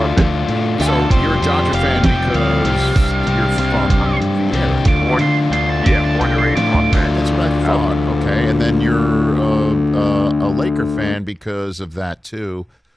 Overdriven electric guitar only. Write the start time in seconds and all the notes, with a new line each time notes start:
Already playing: D3 A3 D4 F4
0.17 D3 A3 D4 F4
0.79 D3 A3 D4 F4
1.09 F3 G3 C4 G4
1.41 F3 G3 C4 G4
1.71 F3 G3 C4 G4
2.03 F3 G3 C4 G4
2.65 F3 G3 C4 G4
2.96 C3 G3 C4 D4 G4
3.27 C3 G3 C4 D4 G4
3.58 C3 G3 C4 D4 G4
3.89 C3 G3 C4 D4 G4
4.52 C3 G3 C4 D4 G4
4.86 D3 A3 D4 F4
5.19 D3 A3 D4 F4
5.52 D3 A3 D4 F4
5.85 D3 A3 D4 F4
6.56 D3 A3 D4 F4
6.91 D3 A3 D4
6.95 F4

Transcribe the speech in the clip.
our business. So you're a Dodger fan because you're from the area, Born, right? Yeah, born and raised in Los Angeles. That's what I thought. Okay, and then you're uh, uh, a Laker fan because of that too.